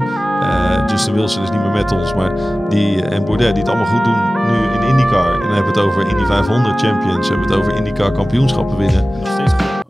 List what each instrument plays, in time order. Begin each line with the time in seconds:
Already playing: analog synth pad D3 F3 A#3 F4, vibraphone F3 D4 F4 C5, muted trumpet A#4
0.17 muted trumpet G#4
0.48 analog synth pad C#3 G#3, vibraphone A#3 F4
0.52 analog synth bass A#1, vibraphone G#3
0.57 vibraphone C#5
0.88 muted trumpet G4
1.21 muted trumpet F4
1.78 analog synth bass G#1
1.88 analog synth bass F1, analog synth pad D#3 C4, vibraphone F3 F4
1.94 vibraphone G#4 D5
2.04 vibraphone D#5
2.47 analog synth bass F1
3.27 analog synth bass G1, analog synth pad D3 G3 A#3, vibraphone G3 G4
3.33 vibraphone A#4 F5
3.68 muted trumpet A#4
4.36 muted trumpet D5
4.57 analog synth bass F1
5.27 analog synth bass G1
5.41 muted trumpet C5
6.07 analog synth bass A#1, analog synth pad C#3 G#3, vibraphone A#3 F4
6.12 vibraphone G#4, muted trumpet A#4
6.16 vibraphone C5
6.22 vibraphone C#4
6.46 muted trumpet G#4
7.16 muted trumpet C5
7.36 analog synth bass G#1
7.46 analog synth pad D#3 C4, vibraphone F3 F4
7.50 analog synth bass F1, vibraphone G#4
7.56 vibraphone D#5
7.85 analog synth bass F1
8.07 analog synth bass G#1
8.20 analog synth bass F1
8.42 vibraphone C5 G#5
8.55 analog synth bass F#1, vibraphone D#5 C6
8.77 vibraphone C5 G#5
8.86 analog synth bass G1, analog synth pad D3 F3 G3 A#3, vibraphone G3 G4, kick, shaker
8.90 vibraphone A#4, closed hi-hat
8.95 vibraphone F5
9.25 muted trumpet G4, closed hi-hat, shaker
9.47 kick, shaker
9.58 finger snap, snare, closed hi-hat, shaker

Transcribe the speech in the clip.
Mhm. eh, Justin Wilson is niet meer met ons, maar die eh, en Baudet die het allemaal goed doen nu in IndyCar. En dan hebben we het over Indy 500 champions, hebben we het over IndyCar kampioenschappen winnen. En nog steeds goed doen.